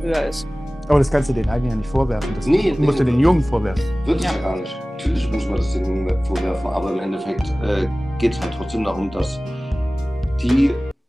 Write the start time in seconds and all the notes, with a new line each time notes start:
Already playing: D#1 C#3 D#3 F3 G3 A#3 C#4 D#4 A#4 C#5 D#5 G5 C#6
0.15 clap, closed hi-hat
0.67 closed hi-hat
0.92 D#1, kick
1.18 A#3 C#4 G4, closed hi-hat
1.44 D#1, kick
1.70 closed hi-hat
1.96 D#1, kick
2.21 C#3 F3 G3 A#3 C#4 F4 G4, clap, closed hi-hat
2.73 G4, closed hi-hat
3.00 D#2
3.22 A#1 A#2 C#3 F3 G#3 F5 G#5, kick, closed hi-hat
3.27 A#3 C#4 G#4
3.77 A#1 C#4 A#4, kick
4.29 C#5, clap
4.80 closed hi-hat
5.06 A#1, kick
5.32 G#3 C#4 F4 C#5, closed hi-hat
5.58 A#1, kick
5.84 closed hi-hat
6.09 A#1, kick
6.35 G#3 C#4 F4 F5, clap
6.87 F4, closed hi-hat
7.36 C2 C3 D#3 G3 D#5 G5 C6, kick, closed hi-hat
7.41 A#3 D#4 G5
7.90 D#4
8.42 F5, clap, closed hi-hat
8.94 closed hi-hat
9.20 C3 D#5, kick
9.45 A#3 D#4 G4 F5, closed hi-hat
9.72 C2, kick
9.98 closed hi-hat
10.23 C2, kick
10.49 A#3 D#4 G4 A#4, clap, closed hi-hat